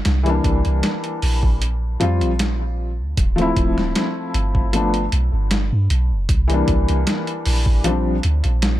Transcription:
0.05 0.40 C2 loud
0.05 snare loud
0.05 closed hi-hat medium
0.23 1.58 E3 medium
0.23 1.59 G3 medium
0.23 closed hi-hat soft
0.27 1.60 A#3 medium
0.27 1.61 D4 loud
0.44 0.63 C2 loud
0.44 kick medium
0.44 closed hi-hat medium
0.65 0.82 C2 medium
0.65 closed hi-hat soft
0.83 snare loud
0.83 closed hi-hat medium
1.04 closed hi-hat soft
1.22 1.97 A#1 medium
1.22 open hi-hat medium
1.43 kick medium
1.62 closed hi-hat medium
2.00 2.23 F2 medium
2.00 2.29 F3 loud
2.00 2.30 G3 medium
2.00 2.31 C4 medium
2.00 2.31 F4 loud
2.00 closed hi-hat medium
2.21 3.01 A#1 medium
2.21 closed hi-hat soft
2.39 snare loud
2.39 closed hi-hat medium
2.99 3.15 D2 medium
3.17 3.52 D1 loud
3.17 kick loud
3.17 closed hi-hat loud
3.36 4.70 F3 loud
3.36 4.71 A3 medium
3.36 4.72 C4 medium
3.36 closed hi-hat soft
3.42 4.73 E4 loud
3.56 3.74 D1 loud
3.56 kick medium
3.56 closed hi-hat medium
3.77 3.93 D1 medium
3.77 snare soft
3.95 snare loud
3.95 closed hi-hat medium
4.34 5.09 G1 medium
4.34 closed hi-hat medium
4.55 kick medium
4.73 5.02 F3 medium
4.73 5.03 A3 medium
4.73 5.03 B3 medium
4.73 5.04 D4 medium
4.73 closed hi-hat medium
4.94 closed hi-hat soft
5.12 5.30 B1 medium
5.12 closed hi-hat medium
5.33 5.72 G1 medium
5.51 snare loud
5.51 closed hi-hat medium
5.73 5.88 G2 medium
5.90 6.13 B1 loud
5.90 closed hi-hat medium
6.11 6.27 F1 loud
6.29 6.64 C2 medium
6.29 kick loud
6.29 closed hi-hat medium
6.48 7.82 E3 loud
6.48 7.83 G3 medium
6.48 7.84 A#3 medium
6.48 closed hi-hat soft
6.53 7.85 D4 loud
6.68 6.86 C2 loud
6.68 kick loud
6.68 closed hi-hat medium
6.88 7.05 C2 medium
6.88 closed hi-hat soft
7.07 snare loud
7.07 closed hi-hat medium
7.27 closed hi-hat soft
7.46 8.20 A#1 medium
7.46 open hi-hat medium
7.66 kick medium
7.84 8.14 F3 medium
7.84 8.14 G3 medium
7.84 8.15 C4 medium
7.84 8.15 D4 loud
7.84 closed hi-hat medium
8.23 8.42 D2 medium
8.23 closed hi-hat medium
8.44 8.79 A#1 medium
8.44 closed hi-hat soft
8.62 snare loud
8.62 closed hi-hat medium

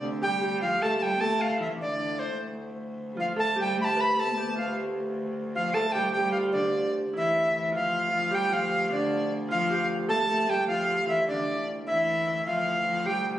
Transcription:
0.00 2.39 D2 medium
0.00 2.64 C4 medium
0.00 1.75 D4 medium
0.00 0.60 F4 medium
0.00 0.21 G4 medium
0.00 0.82 A4 medium
0.22 0.64 G3 medium
0.22 0.41 G4 medium
0.22 0.59 G5 loud
0.41 2.77 G4 medium
0.61 0.81 F3 medium
0.61 1.39 F4 medium
0.61 0.84 F5 medium
0.81 1.00 A3 medium
0.81 1.21 A4 medium
0.81 0.96 A5 medium
0.97 1.12 G3 medium
0.97 1.04 A5 medium
1.02 1.22 G5 medium
1.16 1.22 B3 medium
1.20 1.61 A3 medium
1.20 3.36 A4 medium
1.20 1.43 A5 medium
1.40 1.64 F4 medium
1.40 1.60 F5 medium
1.58 1.73 E3 medium
1.58 3.23 E4 medium
1.58 1.67 E5 medium
1.74 1.84 E3 soft
1.74 4.56 D4 medium
1.81 2.40 D3 medium
1.81 2.21 D5 medium
2.19 2.39 C5 medium
2.39 7.14 D2 medium
3.12 3.35 F3 medium
3.12 3.18 G3 soft
3.17 4.55 F4 medium
3.17 3.26 F5 medium
3.36 3.55 A3 medium
3.36 4.16 A4 medium
3.36 3.57 A5 medium
3.56 3.77 G3 medium
3.56 4.37 G4 medium
3.61 3.78 G5 medium
3.76 4.15 A3 medium
3.81 4.02 A5 medium
3.81 3.85 B5 medium
3.96 6.01 B4 medium
4.01 4.21 B5 loud
4.16 4.26 A3 medium
4.16 5.74 A4 medium
4.16 4.57 A5 medium
4.24 4.34 B3 medium
4.33 4.41 A3 medium
4.37 4.50 B3 medium
4.37 5.94 G4 medium
4.48 4.76 A3 medium
4.55 5.55 F4 medium
4.55 4.75 F5 medium
5.55 5.75 F3 medium
5.55 6.36 F4 medium
5.55 5.75 F5 medium
5.74 5.94 A3 medium
5.74 5.89 A4 medium
5.74 5.93 A5 medium
5.90 8.09 A4 medium
5.90 6.11 G5 medium
5.94 6.04 G3 medium
5.94 6.16 G4 medium
6.12 6.56 G3 medium
6.12 6.31 G5 medium
6.16 8.30 G4 medium
6.31 6.37 F5 medium
6.36 7.19 F4 medium
6.52 6.99 D3 medium
6.52 8.90 D4 medium
6.52 6.94 D5 medium
7.13 11.89 D2 medium
7.13 7.50 E3 medium
7.13 7.78 E4 medium
7.13 7.70 E5 medium
7.54 7.75 E3 medium
7.72 8.12 F3 medium
7.72 8.10 F4 medium
7.72 8.36 F5 medium
8.11 8.33 F3 medium
8.11 8.48 F4 medium
8.31 8.52 G3 medium
8.31 9.70 G4 medium
8.35 8.54 G5 medium
8.49 8.90 F3 medium
8.49 9.48 F4 medium
8.53 8.91 F5 medium
8.90 9.32 D3 medium
8.90 11.30 D4 medium
8.90 9.33 D5 medium
9.48 9.87 F3 medium
9.48 10.69 F4 medium
9.48 9.87 F5 medium
9.70 10.49 G4 medium
10.08 10.18 A3 medium
10.08 10.28 A4 medium
10.08 10.51 A5 loud
10.28 10.49 A3 medium
10.28 12.48 A4 medium
10.47 10.67 G3 medium
10.47 12.85 G4 medium
10.47 10.67 G5 medium
10.67 11.05 F3 medium
10.67 10.88 F4 medium
10.67 11.05 F5 medium
10.88 11.16 F4 medium
11.06 11.26 E3 medium
11.06 11.88 E4 medium
11.06 11.27 E5 medium
11.27 11.69 D3 medium
11.27 13.38 D4 medium
11.27 11.69 D5 medium
11.87 13.38 D2 medium
11.87 12.44 E3 medium
11.87 12.26 E4 medium
11.87 12.42 E5 medium
12.27 12.54 E4 medium
12.46 12.83 F3 medium
12.46 13.38 F4 medium
12.46 13.08 F5 medium
12.86 13.07 F3 medium
13.06 13.26 G3 medium
13.06 13.38 G4 medium
13.06 13.26 G5 medium

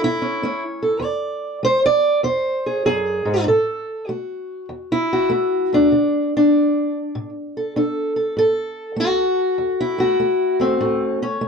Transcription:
0.00 0.37 E2 medium
0.00 0.19 C#4 soft
0.00 0.04 E4 medium
0.00 0.63 E4 loud
0.22 0.41 C#4 medium
0.43 0.98 A3 medium
0.43 1.01 C#4 medium
0.83 1.03 A4 medium
1.00 1.57 E2 medium
1.00 1.63 D5 loud
1.63 2.19 G#3 medium
1.63 1.84 C5 loud
1.86 2.24 D5 loud
2.23 2.80 E2 medium
2.23 2.85 C5 loud
2.66 2.85 G#4 medium
2.85 3.25 F#2 medium
2.85 3.46 G#4 loud
3.25 3.46 G#2 medium
3.47 4.03 A2 medium
3.47 4.08 A4 medium
4.08 4.65 A3 medium
4.08 5.10 F#4 medium
4.69 5.26 E2 medium
4.92 5.30 E4 medium
5.13 5.93 F#4 medium
5.30 5.69 A3 medium
5.30 5.71 E4 medium
5.73 5.91 A3 soft
5.73 6.33 D4 medium
5.92 6.48 D3 medium
6.37 7.29 D4 medium
7.15 7.71 A2 medium
7.57 7.77 A4 soft
7.76 8.32 D4 medium
7.76 8.16 A4 medium
8.16 8.38 A4 soft
8.37 8.93 A2 medium
8.37 9.59 A4 medium
8.96 9.53 A3 medium
8.96 9.99 F#4 medium
9.58 10.14 E2 medium
9.80 10.60 E4 medium
9.98 10.18 A3 soft
9.98 11.21 F#4 medium
10.20 10.58 A3 medium
10.60 10.78 A3 soft
10.60 11.21 C4 medium
10.80 11.37 A2 medium
10.80 11.40 A3 medium
11.22 11.48 C#4 medium
11.41 11.48 A3 medium

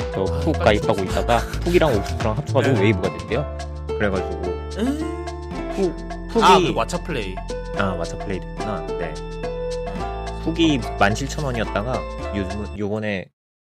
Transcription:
0.00 1.05 E3 medium
0.00 1.06 E4 medium
0.00 1.07 G4 medium
0.00 0.72 B4 loud
0.00 1.08 B4 medium
0.00 1.09 D5 loud
0.14 high conga medium
0.14 low woodblock medium
0.26 0.71 E2 loud
0.26 shaker medium
0.42 closed hi-hat medium
0.42 shaker soft
0.54 closed hi-hat soft
0.54 low woodblock medium
0.54 shaker soft
0.70 0.78 B1 medium
0.70 low conga medium
0.76 0.82 B4 medium
0.82 3.01 A4 medium
0.82 high conga medium
0.82 shaker medium
0.97 closed hi-hat medium
0.97 low conga medium
0.97 low woodblock medium
0.97 shaker soft
1.06 1.45 A1 loud
1.06 1.89 E3 medium
1.06 1.89 A3 loud
1.06 1.90 G4 medium
1.06 kick loud
1.06 closed hi-hat soft
1.10 1.91 C#5 medium
1.10 1.92 F5 loud
1.10 shaker soft
1.38 low woodblock medium
1.38 shaker medium
1.53 1.86 A1 medium
1.53 closed hi-hat medium
1.53 high conga medium
1.53 shaker soft
1.66 closed hi-hat soft
1.66 shaker soft
1.81 low woodblock medium
1.81 shaker soft
1.90 2.73 E3 medium
1.90 2.73 A3 medium
1.90 2.74 G4 medium
1.90 kick medium
1.90 low conga medium
1.90 shaker medium
1.95 2.75 C#5 medium
1.95 2.76 F5 loud
2.08 2.17 E2 loud
2.08 closed hi-hat medium
2.08 shaker soft
2.21 kick loud
2.21 clap medium
2.21 closed hi-hat soft
2.21 low woodblock medium
2.21 shaker soft
2.36 high conga medium
2.36 shaker soft
2.48 2.93 A2 loud
2.48 shaker medium
2.64 closed hi-hat medium
2.64 low woodblock medium
2.64 shaker soft
2.74 3.28 A3 medium
2.74 3.29 E4 medium
2.74 3.29 G4 medium
2.74 3.30 C#5 medium
2.74 3.30 A5 loud
2.74 closed hi-hat soft
2.74 shaker soft
2.91 3.00 E2 medium
2.91 shaker soft
3.04 3.89 C5 loud
3.04 high conga medium
3.04 low woodblock medium
3.04 shaker medium
3.19 closed hi-hat medium
3.19 low conga loud
3.19 shaker soft
3.28 5.52 D2 medium
3.28 4.11 D3 medium
3.28 4.11 D4 medium
3.28 4.12 F4 medium
3.28 12.76 A5 medium
3.28 shaker soft
3.33 4.13 C5 medium
3.33 4.14 E5 medium
3.59 low woodblock medium
3.59 shaker medium
3.76 shaker soft
3.88 4.14 A4 medium
3.88 shaker soft
4.03 low woodblock medium
4.12 5.50 D3 medium
4.12 5.51 D4 medium
4.12 5.52 F4 medium
4.12 shaker medium
4.17 4.42 G4 medium
4.17 5.52 C5 medium
4.17 5.53 E5 medium
4.31 shaker soft
4.43 5.02 A4 medium
4.43 low woodblock medium
4.43 shaker soft
4.71 shaker medium
4.87 low woodblock medium
4.87 shaker soft
4.99 5.57 F4 medium
4.99 shaker soft
5.27 low woodblock medium
5.27 shaker medium
5.42 shaker soft
5.51 7.74 F1 medium
5.51 6.33 F3 medium
5.51 6.34 C4 medium
5.51 6.35 G4 medium
5.51 shaker soft
5.56 7.19 E4 medium
5.56 6.36 A4 medium
5.56 6.37 E5 medium
5.70 low woodblock medium
5.82 shaker medium
5.98 shaker soft
6.10 low woodblock medium
6.10 shaker soft
6.35 7.72 F3 medium
6.35 7.73 C4 medium
6.35 7.74 G4 medium
6.35 shaker medium
6.40 7.75 A4 medium
6.40 7.76 E5 medium
6.54 low woodblock medium
6.54 shaker soft
6.66 shaker soft
6.94 low woodblock medium
6.94 shaker medium
7.09 shaker soft
7.22 shaker soft
7.37 low woodblock medium
7.49 8.59 B4 medium
7.49 shaker medium
7.65 shaker soft
7.74 9.97 E1 medium
7.74 8.56 E3 medium
7.74 8.57 D4 medium
7.74 8.57 G4 medium
7.74 low woodblock medium
7.74 shaker soft
7.79 8.58 B4 medium
7.79 8.59 E5 medium
8.04 shaker medium
8.20 low woodblock medium
8.20 shaker soft
8.33 shaker soft
8.57 9.94 E3 medium
8.57 9.95 D4 medium
8.57 8.88 G4 medium
8.57 9.96 G4 medium
8.57 low woodblock medium
8.57 shaker medium
8.62 9.97 B4 medium
8.62 9.98 E5 medium
8.76 shaker soft
8.88 9.40 A4 medium
8.88 shaker soft
9.03 low woodblock medium
9.16 shaker medium
9.31 shaker soft
9.43 9.95 B4 medium
9.43 low woodblock medium
9.43 shaker soft
9.71 shaker medium
9.87 low woodblock medium
9.87 shaker soft
9.95 12.19 A1 medium
9.95 10.78 E3 medium
9.95 10.78 A3 medium
9.95 10.79 G4 medium
9.99 11.62 G4 medium
9.99 10.80 C#5 medium
9.99 10.81 F5 medium
9.99 shaker soft
10.27 low woodblock medium
10.27 shaker medium
10.42 shaker soft
10.55 shaker soft
10.70 low woodblock medium
10.79 11.62 E3 medium
10.79 11.61 A3 medium
10.79 11.63 G4 medium
10.79 shaker medium
10.84 11.64 C#5 medium
10.84 11.65 F5 medium
10.98 shaker soft
11.10 low woodblock medium
11.10 shaker soft
11.38 shaker medium
11.54 low woodblock medium
11.54 shaker soft
11.64 12.17 A3 medium
11.64 12.18 E4 medium
11.64 12.18 G4 medium
11.64 12.19 C#5 medium
11.64 12.19 A5 medium
11.64 shaker soft
11.94 12.76 C5 medium
11.94 low woodblock medium
11.94 shaker medium
12.10 shaker soft
12.18 12.76 D2 medium
12.18 12.76 D3 medium
12.18 12.76 D4 medium
12.18 12.76 F4 medium
12.18 shaker soft
12.23 12.76 C5 medium
12.23 12.76 E5 medium
12.50 low woodblock medium
12.50 shaker medium
12.65 shaker soft

